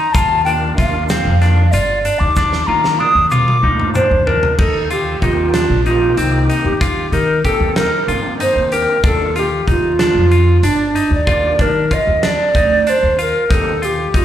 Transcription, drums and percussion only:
0.14 kick, closed hi-hat, shaker
0.46 closed hi-hat
0.78 kick, snare, closed hi-hat, shaker
1.09 snare, closed hi-hat, shaker
1.42 snare, closed hi-hat
1.73 closed hi-hat, shaker
2.05 closed hi-hat
2.36 kick, snare, shaker
2.53 snare
2.84 snare
3.00 high tom
3.31 mid tom, shaker
3.48 mid tom
3.80 mid tom
3.95 mid tom, shaker
4.27 floor tom
4.43 floor tom
4.59 kick, crash
4.90 closed hi-hat
5.22 kick, closed hi-hat
5.54 snare, closed hi-hat
5.86 closed hi-hat
6.17 closed hi-hat
6.49 closed hi-hat
6.81 kick, closed hi-hat
7.13 closed hi-hat
7.44 kick, closed hi-hat
7.76 snare, closed hi-hat
8.08 closed hi-hat
8.40 closed hi-hat
8.72 closed hi-hat
9.04 kick, closed hi-hat
9.36 closed hi-hat
9.67 kick, closed hi-hat
9.99 snare, closed hi-hat
10.31 closed hi-hat
10.63 closed hi-hat
10.96 closed hi-hat
11.27 kick, closed hi-hat
11.59 kick, closed hi-hat
11.91 kick, closed hi-hat
12.23 snare, closed hi-hat
12.55 kick, closed hi-hat
12.87 closed hi-hat
13.19 closed hi-hat
13.51 kick, closed hi-hat
13.83 closed hi-hat
14.14 kick, closed hi-hat

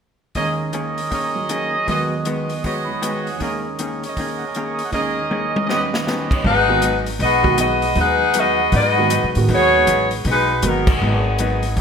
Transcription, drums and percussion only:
0.35 kick, open hi-hat
0.73 closed hi-hat
0.98 open hi-hat
1.11 kick, open hi-hat
1.49 closed hi-hat
1.88 kick, open hi-hat
2.25 closed hi-hat
2.49 open hi-hat
2.64 kick, open hi-hat
3.03 closed hi-hat
3.27 open hi-hat
3.40 kick, open hi-hat
3.79 closed hi-hat
4.03 open hi-hat
4.17 kick, open hi-hat
4.54 closed hi-hat
4.79 open hi-hat
4.92 kick, open hi-hat
5.31 high tom
5.56 high tom
5.69 snare
5.94 snare
6.07 snare
6.31 kick, crash
6.44 kick
6.82 closed hi-hat
7.06 open hi-hat
7.20 kick, open hi-hat
7.44 kick
7.58 closed hi-hat
7.82 open hi-hat
7.95 kick, open hi-hat
8.34 closed hi-hat
8.72 kick, open hi-hat
9.10 closed hi-hat
9.35 open hi-hat
9.49 kick, open hi-hat
9.87 closed hi-hat
10.11 open hi-hat
10.25 kick, open hi-hat
10.62 closed hi-hat
10.87 kick, crash
11.38 closed hi-hat
11.63 open hi-hat
11.77 kick, open hi-hat

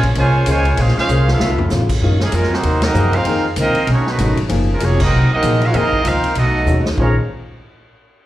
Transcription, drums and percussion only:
0.03 kick, ride
0.15 kick, ride
0.46 kick, hi-hat pedal, ride
0.65 ride
0.77 kick, ride
0.88 snare
0.98 snare
1.09 hi-hat pedal
1.28 snare
1.40 snare
1.58 floor tom
1.70 snare, hi-hat pedal
1.89 kick, crash
2.01 kick
2.20 snare
2.32 kick, hi-hat pedal, ride
2.43 snare
2.54 snare
2.63 kick, ride
2.82 snare, ride
2.94 hi-hat pedal
3.13 ride
3.25 kick, ride
3.56 kick, hi-hat pedal, ride
3.75 ride
3.87 kick, ride
4.07 snare
4.19 kick, hi-hat pedal, ride
4.37 ride
4.49 kick, ride
4.80 kick, hi-hat pedal, ride
5.00 kick, crash
5.42 kick, hi-hat pedal, ride
5.62 ride
5.74 kick, ride
5.93 kick
6.05 kick, hi-hat pedal, ride
6.24 ride
6.35 kick, ride
6.66 hi-hat pedal
6.86 snare
6.98 kick

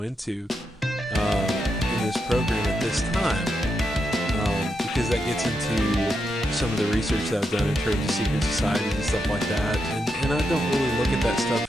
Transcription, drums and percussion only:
0.50 snare
0.82 mid tom
1.15 kick, open hi-hat
1.32 kick, open hi-hat
1.48 snare, open hi-hat
1.65 kick, open hi-hat
1.81 kick, open hi-hat
1.98 open hi-hat
2.15 snare, open hi-hat
2.32 kick, open hi-hat
2.48 kick, open hi-hat
2.65 kick, open hi-hat
2.81 snare, open hi-hat
2.97 kick, open hi-hat
3.14 kick, open hi-hat
3.23 snare
3.30 kick, open hi-hat
3.46 snare, open hi-hat
3.63 kick, open hi-hat
3.79 kick, open hi-hat
3.96 kick, open hi-hat
4.13 snare, open hi-hat
4.29 kick, open hi-hat
4.46 kick, open hi-hat
4.62 open hi-hat
4.79 snare, open hi-hat
4.95 kick, open hi-hat
5.11 kick, open hi-hat
5.28 open hi-hat
5.44 snare, open hi-hat
5.61 open hi-hat
5.77 kick, open hi-hat
5.94 kick, open hi-hat
6.10 snare, open hi-hat
6.27 open hi-hat
6.43 kick, crash
6.60 kick, open hi-hat
6.77 snare, open hi-hat
6.93 kick, open hi-hat
7.09 kick, open hi-hat
7.19 snare
7.26 open hi-hat
7.42 snare, open hi-hat
7.59 kick, open hi-hat
7.76 kick, open hi-hat
7.92 kick, open hi-hat
8.08 snare, open hi-hat
8.25 kick, open hi-hat
8.42 kick, open hi-hat
8.59 kick, open hi-hat
8.75 snare, open hi-hat
8.91 kick, open hi-hat
9.08 kick, open hi-hat
9.25 kick, open hi-hat
9.41 snare, open hi-hat
9.57 kick, open hi-hat
9.74 kick, open hi-hat
9.84 snare
9.91 open hi-hat
10.07 snare, open hi-hat
10.23 kick, open hi-hat
10.39 kick, open hi-hat
10.56 open hi-hat
10.73 snare, open hi-hat
10.89 open hi-hat
11.05 kick, open hi-hat
11.22 kick, open hi-hat
11.38 snare, open hi-hat
11.55 snare

